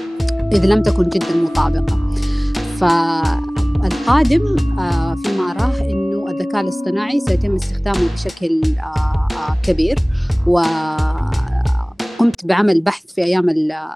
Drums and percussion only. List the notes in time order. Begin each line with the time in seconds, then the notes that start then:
0.20 kick, closed hi-hat
0.54 kick, closed hi-hat
0.87 kick, closed hi-hat
1.21 snare, closed hi-hat
1.55 closed hi-hat
1.88 kick, closed hi-hat
2.22 closed hi-hat
2.55 snare, closed hi-hat
2.90 closed hi-hat
3.23 kick, closed hi-hat
3.57 kick, closed hi-hat
3.75 kick
3.91 snare, closed hi-hat
4.09 kick
4.25 closed hi-hat
4.57 kick, closed hi-hat
4.90 kick, closed hi-hat
5.24 snare, closed hi-hat
5.59 kick, closed hi-hat
7.27 kick, closed hi-hat
7.62 closed hi-hat
7.94 snare, closed hi-hat
8.29 closed hi-hat
8.63 kick, closed hi-hat
8.96 kick, closed hi-hat
9.14 kick
9.30 snare, closed hi-hat
9.48 kick
9.64 closed hi-hat
9.97 kick, closed hi-hat
10.30 kick, closed hi-hat
10.64 snare, closed hi-hat
10.98 kick, closed hi-hat
11.32 kick, closed hi-hat
11.66 kick, closed hi-hat
11.99 snare, closed hi-hat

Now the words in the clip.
إذا لم تكن جدا مطابقة. فالقادم آه، فيما أراه أنه الذكاء الاصطناعي سيتم استخدامه بشكل آه، كبير. وقمت بعمل بحث في أيام